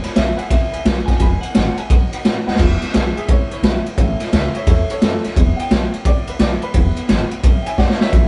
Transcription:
Already playing: G#5
0.02 E3 G#3 B3 G#4 B4 E5 B5, muted upright bass stroke, snare, ride
0.14 B1 E2 B2 E3 G#3 B3 G#4 B4 E5 G#5, snare, ride
0.37 G#3 B3 G#4 B4 E5 F#5 G#5, muted upright bass stroke, ride
0.41 E3
0.49 C#2 E3 G#3 B3 B4 E5, kick, snare, ride
0.53 G#4
0.72 D2 E3 G#3 B3 G#4 B4 E5 G#5, ride
0.85 B1 E2 B2 E3 G#3 B3 G#4 B4 E5 G#5, snare, ride
1.06 B4 E5 F#5 G#5, muted upright bass stroke, kick, snare, ride
1.10 E3 G#3 B3 G#4
1.18 E1 E2 B2 E3 G#3 B4 E5 G#5, kick, snare, ride
1.22 B3 G#4 B5
1.41 G#3 B3 G#4 B4 E5 F#5 G#5, muted upright bass stroke, ride
1.45 E3
1.55 G#1 E2 B2 E3 G#3 B3 G#4 B4 E5 F#5 G#5, snare, ride
1.77 E3 G#3 B3 G#4 B4 E5 G#5, muted upright bass stroke, ride
1.90 B1 F#3 B3 D#4 F#4 B4 D#5 F#5, kick, ride
2.13 B3 D#4 F#4 B4 D#5 F#5, muted upright bass stroke, ride
2.24 A2 B2 F#3 B3 D#4 F#4 B4 F#5, snare, ride
2.46 D#2 B3 D#4 F#4 B4 D#5 F#5, snare
2.55 E2 B2 E3, kick, snare, crash
2.60 E1 G#3 B3 E4
2.81 E3 G#3 B3 E4, muted upright bass stroke, snare, ride
2.91 E2 B2 E3 G#3 B3 E4 G#4 D#5, snare, ride
2.95 B1 E5
3.15 E3 G#3 B3 E4 G#4 E5, ride
3.28 C#2 E3 G#3 B3 E4 C#5, kick, ride
3.50 D2 E3 G#3 B3 E4 C#5, ride
3.62 B1 E2 B2 E3 G#3 B3 E4 B4, snare, ride
3.86 E3 G#3 B3 E4, muted upright bass stroke, ride
3.96 A1 A2 E3 A3 C#4 E4, kick, ride
4.20 A3 C#4 E4, muted upright bass stroke, snare, ride
4.30 C#2 A2 E3 A3 C#4 E4 C#5 D#5, snare, ride
4.35 E5
4.55 A3 C#4 E4 C#5 E5, muted upright bass stroke, ride
4.67 E2 E3 A3 C#4 E4 A4 C#5, kick, snare, ride
4.90 A3 C#4 E4 A4 C#5, muted upright bass stroke, ride
5.01 F#2 A2 E3 A3 C#4 E4 A4, snare, ride
5.24 D2 A3 C#4 E4, snare, ride
5.35 E1 E2 B2 E3 G#3 B3 E4, kick, ride
5.56 G#3 B3 E4 F#5, ride
5.61 E3 G5
5.71 B1 E2 B2 E3 G#3 B3 E4, snare, ride
5.94 E3 G#3 B3 E4, muted upright bass stroke, ride
6.05 C#2 E3 G#3 B3 E4 D5, kick, ride
6.27 D2 E3 G#3 B3 E4 B4, ride
6.39 B1 E2 B2 E3 G#3 B3 E4 D5, snare, ride
6.62 E3 G#3 B3 E4 B4, muted upright bass stroke, ride
6.73 E1 E2 B2 E3 G#3 B3 E4, kick, ride
6.96 E3 G#3 B3 E4, muted upright bass stroke, ride
7.09 G#1 E2 B2 E3 G#3 B3 E4, snare, ride
7.31 E3 G#3 B3 E4, muted upright bass stroke, ride
7.43 B1 E3 G#3 B3 E4, kick, ride
7.62 E5 G5, ride
7.67 E3 G#3 B3 E4 G#5, muted upright bass stroke
7.78 D2 E2 B2 E3 G#3 B3 E4 D5 F#5, kick, snare
7.89 snare
8.00 B1 E3 G#3 B3 E4 C#5 E5, snare
8.11 A1 A2 E3 A3 C#4 E4, kick, ride

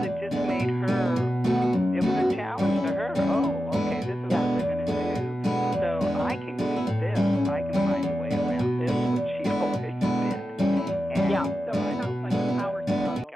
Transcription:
0.03 E2
0.31 D3 G#3 B3 E4
0.49 B3 E4
0.60 B2
0.88 D3 G#3 B3 E4
1.05 B3 E4
1.16 B2
1.44 D#3 A3 B3 F#4
1.62 B3 F#4
1.73 F#2
2.01 D#3 A3 B3 F#4
2.19 B3 F#4
2.30 A2
2.58 E3 G3 C#4 E4
2.76 C#4 E4
2.87 E2
3.15 E3 G3 C#4 E4
3.33 C#4 E4
3.44 E2
3.72 D3 G#3 B3 E4
3.90 B3 E4
4.02 B2
4.30 D3 G#3 B3 E4
4.59 E2
4.87 D3 G#3 B3 E4
5.15 B2
5.44 D3 G#3 B3 E4
5.72 E2
6.01 D3 G#3 B3 E4
6.19 B3 E4
6.30 B2
6.58 D3 G#3 B3 E4
6.76 B3 E4
6.87 A2
7.15 E3 G3 C#4 E4
7.33 C#4 E4
7.45 E2
7.73 E3 G3 C#4 E4
7.91 C#4 E4
8.03 E2
8.30 D3 G#3 B3 E4
8.48 B3 E4
8.59 B2
8.87 D3 G#3 B3 E4
9.05 B3 E4
9.16 E2
9.44 D3 G#3 B3 E4
9.73 B2
10.01 D3 G#3 B3 E4
10.31 A2
10.58 E3 G3 C#4 E4
10.76 C#4 E4
10.87 E2
11.15 E3 G3 C#4 E4
11.34 C#4 E4
11.44 E2
11.73 D3 G#3 B3 E4
11.91 B3 E4
12.02 B2
12.30 D3 G#3 B3 E4
12.48 B3 E4
12.59 E2
12.87 D3 G#3 B3 E4
13.05 B3 E4
13.16 B2

